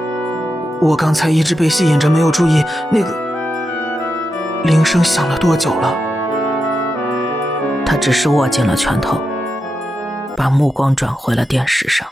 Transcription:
Already playing: B2 F#3 D4 B4
0.34 E3
0.68 D3
1.01 D3
1.35 F#3
1.68 D3 B3 F#4 B4
2.02 D5
2.35 B2 B3 D4 F#5
2.68 C#3
3.00 B2 E4 E5
3.34 G5
3.67 A#2 F#5
3.99 E5
4.31 A#2 F#3 D5
4.64 C#5
4.96 B2 F#3 B4
5.30 A2
5.63 F#2 A3 A4 C#5
5.70 B4
5.77 C#5
5.95 A2
6.28 C#3 F#4 A4
6.63 E5
6.94 B2 B3 F#4 D5
7.28 D3
7.59 C#3 G#3 F4 C#5
7.94 B2
8.27 A2 C#4 C#5
8.61 G#2
8.93 F#2 A3 F#4 D5
9.28 C#5
9.61 F2 F3 G#4 G#5
9.95 F2 G#3
10.28 G#2 B3 G#4 F5

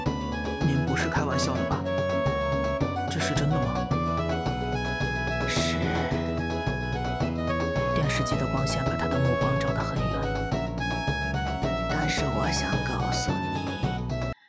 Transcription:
0.06 D2 D3 B3 C#4 D4 F#4 B4 C#5 D5 B5, pandeiro
0.20 B4 C#5 D5, pandeiro
0.32 G#5, pandeiro
0.44 B3 D4 G#4 B4 C#5 D5 G#5, pandeiro
0.60 E2 E3 D4 G#4 B4 E5, pandeiro
0.75 G#4 B4 E5, pandeiro
0.87 B3 D4 G#4 F#5, muted cavaquinho stroke, pandeiro
0.99 G#4 B4 E5, pandeiro
1.16 F2 B2 B3 D4 G#4, pandeiro
1.30 G#4 B4 C#5 E5, pandeiro
1.42 D4 G#4 B4 D5 E5, pandeiro
1.55 E3 A#3 C#4 G#4 B4 C#5 E5, pandeiro
1.71 F#2 F#4 A#4 C#5 E5, pandeiro
1.85 A#4 C#5 E5, pandeiro
1.98 pandeiro
2.09 E3 A#3 C#4 A#4 C#5 E5, pandeiro
2.26 C#2 C#3 F#4 A#4 C#5 E5, pandeiro
2.40 A#4 C#5 E5, pandeiro
2.52 E3 A#3 C#4, pandeiro
2.64 A#4 C#5 E5, pandeiro
2.80 F#2 F#3 B3 D4 B4 D5, pandeiro
2.84 F#5
2.96 B4 D5 F#5, pandeiro
3.07 F#5, muted cavaquinho stroke, pandeiro
3.19 F#3 B3 D4 D5 E5 F#5, pandeiro
3.23 B4
3.35 B1 F#2, pandeiro
3.49 F#3 B3 D4 B4 C#5 D5 F#5, pandeiro
3.62 D4 B4 D5 F#5, pandeiro
3.75 B4 C#5 D5 F#5, pandeiro
3.89 E2 E3 B3 D4 G#4 D5, pandeiro
3.93 B4 E5
4.06 G#4 B4 E5, pandeiro
4.17 B3 D4 G#4 E5, pandeiro
4.29 G#4 B4 E5 F#5, pandeiro
4.46 B1 B2 D4 G#4 B4 E5, pandeiro
4.60 B3 D4 G#4 B4 E5, pandeiro
4.64 G#4
4.72 G#5, pandeiro
4.85 G#4 B4 E5, pandeiro
5.00 B1 E3 B3 D4 G#4 B4, pandeiro
5.05 E5
5.15 G#4 B4 E5, pandeiro
5.27 E5, muted cavaquinho stroke, pandeiro
5.40 B3 D4 G#4 B4 E5, pandeiro
5.56 E2 B2 E5, pandeiro
5.71 G#4 B4 E5, pandeiro
5.82 B3 D4 G#4 B4 F#5, pandeiro
5.86 E5
5.95 G#4 B4 E5, pandeiro
6.11 E2 E3 B3 D#4 G#4 B4 E5, pandeiro
6.26 B3 D#4 G#4 B4 E5, pandeiro
6.37 G#5, muted cavaquinho stroke, pandeiro
6.50 B3 D#4 G#4 B4 E5, pandeiro
6.66 B1 B2, pandeiro
6.81 G#4 B4 E5, pandeiro
6.92 B3 D#4 G#4 B4 E5 F#5, pandeiro
7.05 G#4 B4 E5, pandeiro
7.20 E2 E3 B3 D#4 G#4 B4 E5, pandeiro
7.25 E5
7.35 D#5 E5, pandeiro
7.40 G#4 B4
7.47 C#5, muted cavaquinho stroke, pandeiro
7.60 B3 D#4 G#4, pandeiro
7.76 B1 B2 D#4 G#4 B4, pandeiro
7.80 E5
7.91 B3 D#4 G#4 B4 E5, pandeiro
7.95 G#4
8.03 D#4 G#4 B4 D#5 E5, pandeiro
8.15 B4 E5, pandeiro
8.20 G#4
8.31 A1 A3 C#4 G#4 A4 B4 C#5 E5 G#5, pandeiro
8.45 C#5 E5 G#5, pandeiro
8.57 C#4 G#4 B4, muted cavaquinho stroke, pandeiro
8.70 C#5 E5 G#5, pandeiro
8.86 E2 E3, pandeiro
9.00 C#4 G#4 B4 C#5 E5 G#5, pandeiro
9.12 A4 C#5 E5 G#5, pandeiro
9.25 C#5 E5 G#5, pandeiro
9.41 A1 A3 C#4 G#4 A4 B4 C#5 E5 G#5, pandeiro
9.56 E5 G#5, pandeiro
9.67 C#4 G#4 B4 E5, muted cavaquinho stroke, pandeiro
9.80 pandeiro
9.96 G#1 E3 A4 C#5 D#5 E5 G#5, pandeiro
10.10 C#4 G#4 B4 C#5 E5 G#5, pandeiro
10.22 A4 C#5 E5 F#5 G#5, pandeiro
10.35 C#5 E5 G#5, pandeiro
10.51 A#1 A#2 F#3 C#4 E4 F#4 A#4 C#5 E5, pandeiro
10.66 A#4 C#5 E5, pandeiro
10.78 F#3 C#4 E4 G#5, muted cavaquinho stroke, pandeiro
10.90 A#4 C#5 E5, pandeiro
11.07 C#2 A#2, pandeiro
11.21 F#3 C#4 E4 A#4 C#5 E5, pandeiro
11.34 F#4 A#4 C#5 E5 F#5, pandeiro
11.45 A#4 C#5 E5, pandeiro
11.62 A#1 A#2 F#3 C#4 E4 F#4 A#4 C#5 E5, pandeiro
11.77 A#4 C#5 E5, pandeiro
11.89 F#3 C#4 E4 F#5, muted cavaquinho stroke, pandeiro
12.02 pandeiro
12.17 C#2 A#2 F#4 A#4 C#5 E5, pandeiro
12.32 F#3 C#4 E4 A#4 C#5 E5, pandeiro
12.43 F#4 A#4 C#5 E5 G#5, pandeiro
12.56 A#4 C#5 E5, pandeiro
12.72 B1 B2 F#3 A3 D#4 A4 B4 D#5, pandeiro
12.87 A4 B4 D#5, pandeiro
12.99 F#3 A3 D#4 F#5, muted cavaquinho stroke, pandeiro
13.12 A4 B4 D#5, pandeiro
13.28 F#2 A5, pandeiro
13.43 F#3 A3 D#4 A4 B4 D#5, pandeiro
13.55 D#4 A4 B4 D#5 G#5, pandeiro
13.67 A4 B4 D#5 G#5, pandeiro
13.83 B1 B2 F#3 A3 D#4 A4 B4 D#5 F#5, pandeiro
13.96 A4 B4 D#5, pandeiro
14.09 F#3 A3 D#4 E5, muted cavaquinho stroke, pandeiro
14.22 pandeiro

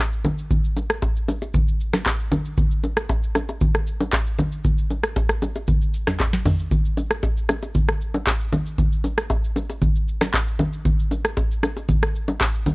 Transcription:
0.12 shaker
0.25 low bongo, low conga, shaker
0.38 shaker
0.51 kick, low conga, shaker
0.64 shaker
0.77 low bongo, shaker
0.90 cross-stick, shaker
1.02 kick, high bongo, shaker
1.16 shaker
1.28 high bongo, low bongo, shaker
1.42 high bongo, shaker
1.54 kick, low conga, shaker
1.68 shaker
1.80 shaker
1.93 cross-stick, snare, low bongo, shaker
2.06 kick, clap, high bongo, shaker
2.19 shaker
2.32 low bongo, low conga, shaker
2.45 shaker
2.57 kick, low conga, shaker
2.71 shaker
2.84 low bongo, shaker
2.97 cross-stick, shaker
3.09 kick, high bongo, shaker
3.23 shaker
3.35 cross-stick, high bongo, low bongo, shaker
3.49 high bongo, shaker
3.61 kick, low conga, shaker
3.75 cross-stick, shaker
3.87 shaker
4.00 low bongo, shaker
4.13 kick, clap, high bongo, shaker
4.26 shaker
4.38 low bongo, low conga, shaker
4.52 shaker
4.64 kick, low conga, shaker
4.78 shaker
4.90 low bongo, shaker
5.03 cross-stick, shaker
5.16 kick, high bongo, shaker
5.29 cross-stick, shaker
5.42 high bongo, low bongo, shaker
5.56 high bongo, shaker
5.68 kick, low conga, shaker
5.81 shaker
5.94 shaker
6.07 cross-stick, snare, mid tom, low bongo, shaker
6.20 kick, clap, high bongo, shaker
6.33 snare, shaker
6.46 mid tom, open hi-hat, low bongo, low conga, shaker
6.59 shaker
6.71 kick, low conga, shaker
6.85 shaker
6.97 low bongo, shaker
7.11 cross-stick, shaker
7.23 kick, high bongo, shaker
7.37 shaker
7.49 cross-stick, high bongo, low bongo, shaker
7.63 high bongo, shaker
7.75 kick, low conga, shaker
7.89 cross-stick, shaker
8.01 shaker
8.14 low bongo, shaker
8.27 kick, clap, high bongo, shaker
8.40 shaker
8.53 low bongo, low conga, shaker
8.66 shaker
8.78 kick, low conga, shaker
8.92 shaker
9.04 low bongo, shaker
9.18 cross-stick, shaker
9.30 kick, high bongo, shaker
9.44 shaker
9.56 high bongo, low bongo, shaker
9.70 high bongo, shaker
9.82 kick, low conga, shaker
9.96 shaker
10.08 shaker
10.21 cross-stick, snare, low bongo, shaker
10.34 kick, clap, high bongo, shaker
10.47 shaker
10.59 low bongo, low conga, shaker
10.73 shaker
10.85 kick, low conga, shaker
10.99 shaker
11.11 low bongo, shaker
11.25 cross-stick, shaker
11.37 kick, high bongo, shaker
11.51 shaker
11.63 cross-stick, high bongo, low bongo, shaker
11.77 high bongo, shaker
11.89 kick, low conga, shaker
12.03 cross-stick, shaker
12.15 shaker
12.28 low bongo, shaker
12.41 kick, clap, high bongo, shaker
12.54 shaker
12.66 low bongo, low conga, shaker

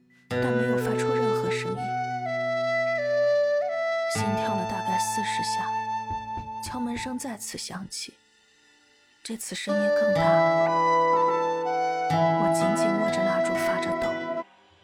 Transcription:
0.31 B2 B4
0.81 A4
1.76 F#5
2.26 E5
2.98 D5
3.62 F#5
3.69 E5
4.15 A2 A5
9.68 D4 D5
10.15 E3 E4 E5
10.60 D5
10.67 B4 B5
11.13 A4 A5
11.22 B5
11.28 A4 A5
11.65 F#5
12.10 E3 E4
12.14 E5
12.21 E4
12.30 E4
12.37 E4
12.43 E4
12.51 E4
12.60 B3 E4
12.66 E4
12.74 E4
12.82 E4
12.87 E4
12.96 E4
13.01 E4
13.08 E4
13.16 E4
13.23 E4
13.29 E4
13.36 E4
13.46 E4
13.53 E4 F#4
13.59 E4
13.66 E4
13.73 E4
13.78 E4
13.86 E4
13.92 E4
14.01 E4 B4
14.06 E4
14.12 E4
14.21 E4
14.30 E4
14.37 E4

